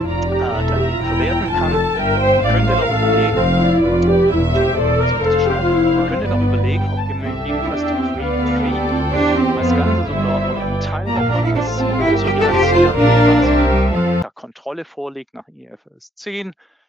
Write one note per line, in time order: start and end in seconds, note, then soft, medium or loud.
0.05 0.49 F1 medium
0.05 0.48 F2 medium
0.05 0.30 F4 medium
0.05 0.53 D5 medium
0.05 0.30 A#5 soft
0.29 0.53 G4 medium
0.29 0.54 A#5 soft
0.53 0.96 E1 medium
0.53 0.96 E2 medium
0.53 0.77 A4 medium
0.53 1.02 E5 medium
0.77 0.90 G4 medium
0.77 1.24 A#5 soft
0.90 1.02 F4 medium
1.01 1.44 E1 medium
1.01 1.44 E2 medium
1.01 1.50 E4 medium
1.01 1.50 G5 medium
1.26 1.49 A#5 soft
1.50 1.92 F1 medium
1.50 1.92 F2 medium
1.50 1.73 F4 medium
1.50 1.73 A5 medium
1.50 1.98 A5 medium
1.74 1.98 A4 medium
1.74 1.97 A5 soft
1.98 2.39 G1 medium
1.98 2.39 G2 medium
1.98 2.21 A#4 medium
1.98 2.21 E5 soft
1.98 2.45 G5 medium
2.22 2.44 C5 medium
2.22 2.45 E5 soft
2.43 2.85 A1 medium
2.43 2.86 A2 medium
2.43 2.52 D5 medium
2.43 3.34 F5 medium
2.43 2.68 F5 medium
2.67 2.79 C5 medium
2.67 3.12 F5 medium
2.80 2.91 A#4 medium
2.91 3.32 A1 medium
2.91 3.32 A2 medium
2.91 3.36 A4 medium
3.14 3.37 F5 medium
3.36 3.79 F1 medium
3.36 3.78 F2 medium
3.36 3.60 C4 medium
3.36 3.83 F5 medium
3.60 3.84 E4 medium
3.60 3.84 D5 medium
3.82 4.25 F1 medium
3.82 4.25 F2 medium
3.82 4.07 F4 medium
3.82 4.06 B4 soft
3.82 4.29 D5 medium
4.07 4.31 G4 medium
4.07 4.30 B4 medium
4.29 4.71 E1 medium
4.29 4.72 E2 medium
4.29 4.39 E4 medium
4.29 4.77 E5 medium
4.53 4.77 G4 medium
4.53 4.75 C5 medium
4.76 5.19 E1 medium
4.76 5.19 E2 medium
4.76 5.00 A4 medium
4.76 5.00 C5 soft
4.76 5.24 D5 medium
5.01 5.24 A#4 medium
5.01 5.25 C5 medium
5.23 6.19 F1 medium
5.23 6.19 F2 medium
5.23 5.48 A4 medium
5.23 6.21 C5 medium
5.23 6.19 F5 medium
5.48 5.61 G4 medium
5.62 5.73 F4 medium
5.72 5.97 E4 medium
5.98 6.11 D4 medium
6.12 6.17 C4 medium
6.22 7.04 G1 medium
6.22 7.04 G2 medium
6.22 6.74 B3 medium
6.22 6.99 B4 medium
6.22 6.69 D5 medium
6.75 6.98 G5 soft
6.98 7.24 A5 medium
7.23 7.70 C2 soft
7.23 7.32 C4 medium
7.23 8.15 G4 medium
7.23 7.70 A4 soft
7.23 7.69 E5 soft
7.23 8.16 E5 soft
7.48 7.60 D4 medium
7.62 7.67 E4 medium
7.72 8.20 E2 soft
7.72 7.96 D4 medium
7.72 8.20 G4 soft
7.72 8.20 G5 soft
7.96 8.20 C4 medium
8.19 9.12 D2 medium
8.19 8.89 B3 medium
8.19 8.66 B4 medium
8.19 8.44 B4 soft
8.19 8.65 D5 soft
8.19 8.66 F5 soft
8.43 8.67 A4 medium
8.66 8.90 G4 medium
8.66 9.13 A4 medium
8.66 9.13 D5 medium
8.66 9.60 G5 soft
8.89 8.97 C4 medium
8.89 9.13 F4 medium
9.13 9.61 E2 medium
9.13 9.37 D4 medium
9.13 9.60 G4 medium
9.13 9.62 G4 medium
9.13 10.07 C5 medium
9.37 9.61 C4 medium
9.60 10.08 F2 medium
9.60 9.84 B3 medium
9.60 10.09 F4 medium
9.60 10.09 A4 medium
9.60 10.09 F5 soft
9.84 9.92 A3 medium
10.08 10.57 G1 medium
10.08 10.57 G3 medium
10.08 10.83 E4 medium
10.08 10.57 C5 soft
10.08 10.57 E5 medium
10.58 10.86 G1 soft
10.58 10.87 B4 soft
10.58 10.87 D5 soft
10.58 10.87 G5 soft
11.06 11.52 A#1 medium
11.06 11.29 A#3 medium
11.06 11.18 F4 soft
11.06 11.18 D5 soft
11.06 11.18 A#5 medium
11.19 11.31 A#4 soft
11.19 11.31 F5 soft
11.30 11.43 D4 medium
11.30 11.44 F4 soft
11.30 11.44 D5 soft
11.30 11.43 A#5 soft
11.43 11.49 E4 medium
11.43 11.55 A#4 soft
11.43 11.55 F5 soft
11.55 12.02 A1 medium
11.55 11.63 D4 medium
11.55 11.66 F4 soft
11.55 11.99 F4 medium
11.55 11.66 C5 soft
11.55 11.66 A5 soft
11.67 11.79 A4 soft
11.67 11.79 F5 soft
11.79 12.02 C4 medium
11.79 11.90 F4 medium
11.79 11.91 C5 medium
11.79 11.91 A5 soft
11.91 12.03 A4 soft
11.91 12.03 F5 soft
12.02 12.50 G1 medium
12.02 12.10 E4 medium
12.02 12.13 G4 medium
12.02 12.50 G4 medium
12.02 12.13 A#4 medium
12.02 12.14 G5 medium
12.14 12.25 G4 soft
12.14 12.24 A#4 soft
12.14 12.26 E5 medium
12.26 12.30 G4 medium
12.26 12.38 G4 medium
12.26 12.38 A#4 medium
12.26 12.38 G5 medium
12.39 12.50 G4 medium
12.39 12.43 A4 loud
12.39 12.50 A#4 medium
12.39 12.50 E5 medium
12.49 12.96 F1 medium
12.49 12.60 F4 medium
12.49 12.73 G4 loud
12.49 12.96 C5 medium
12.49 12.61 C5 medium
12.49 12.61 A5 medium
12.62 12.73 A4 medium
12.62 12.73 F5 medium
12.73 12.81 F4 loud
12.73 12.85 F4 medium
12.73 12.85 C5 medium
12.73 12.84 A5 medium
12.85 12.97 A4 medium
12.85 12.95 F5 medium
12.96 13.40 A#1 medium
12.96 13.66 D4 loud
12.96 13.40 A#4 medium
12.96 13.42 A#4 medium
12.96 13.40 D5 medium
12.96 13.40 F5 medium
13.43 13.92 C2 medium
13.43 13.92 G4 medium
13.43 13.91 A#4 medium
13.43 13.92 C5 medium
13.43 13.92 E5 medium
13.68 13.92 G3 medium
13.91 14.22 F2 medium
13.91 14.22 F3 medium
13.91 14.22 A4 soft
13.91 14.22 A4 medium
13.91 14.22 C5 soft
13.91 14.22 F5 medium